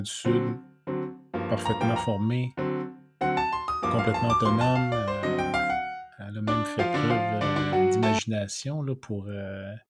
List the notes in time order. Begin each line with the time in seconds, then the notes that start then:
0.25 D3 F#3 C4
0.87 D3 F#3 C4
1.34 G2 F3 A#3
1.65 A#5
1.80 G2 F3 A#3 G5
1.96 A#5
2.57 D3 F#3 C4
3.21 D3 F#3 C4 F#5
3.37 A5
3.52 C6
3.68 D#6
3.82 G2 F3 A#3 D6
3.99 F5
4.14 A5
4.30 D6
4.45 G2 F3 A#3 C6
4.61 A5
4.75 F5
4.92 D5
5.08 C5
5.22 D3 F#3 C4 D#5
5.39 G5
5.54 F5
5.70 F#5
6.47 D4 D5 D6
6.79 F3 F4 F5
6.94 D3 D4 D5
7.10 F3 F4 F5
7.41 D3 D4 D5
7.56 D3 D4 D5
7.72 F#3 F#4 F#5
8.03 A3 A4 A5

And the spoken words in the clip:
du Sud parfaitement formée, complètement autonome. Euh, elle a même fait preuve d'imagination pour